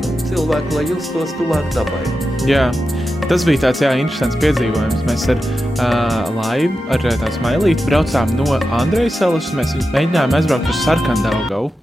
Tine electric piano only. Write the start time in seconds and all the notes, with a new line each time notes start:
Already playing: G3 C4 C#4 F4
1.86 G3 C4 C#4 A#4
2.52 G#3 A#3
2.57 C#4 F4
4.55 G#3 A#3 C#4 G#4
5.22 A#3 C4
5.26 D#4 G4
7.26 A#3 C4 D#4 A#4
7.91 G#3 C4
7.95 D#4 G4
10.13 G#3 C4 D#4 A#4
10.61 G3 C4
10.65 C#4 F4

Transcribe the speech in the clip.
nu, cilvēku, lai justos tuvāk dabai. Jā. Tas bija tāds jā, interesants piedzīvojums. Mēs ar uh, laivu, ar tādu smailīti braucām no Andrejas salas. Mēs mēģinājām aizbraukt uz Sarkandaugavu,